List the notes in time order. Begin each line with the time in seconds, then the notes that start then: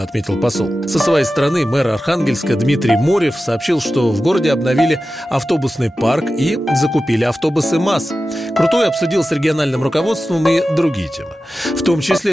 Already playing: F5
0.31 G3 D4 F4 A#4
0.55 G3 D4 F4 A#4
1.00 D5
2.20 G3 D4 F4 C5
2.43 G3 D4 F4 A4
2.89 F5
3.85 A#3 D4 F4 C5
4.32 A#3 D4 F4 C5
4.78 F5
5.97 A#3 D4 F4 G4
6.21 A#3 D4 F4 A4
6.67 G5
7.63 A3 C#4 E4 C#5
8.10 A3 C#4 E4 E5
8.56 E5
9.75 A3 C#4 E4 A4
9.99 A3 C#4 E4 C#5
10.45 C#5
11.65 C4 D4 F4 A4 D5
12.11 C4 D4 F4 A4 D5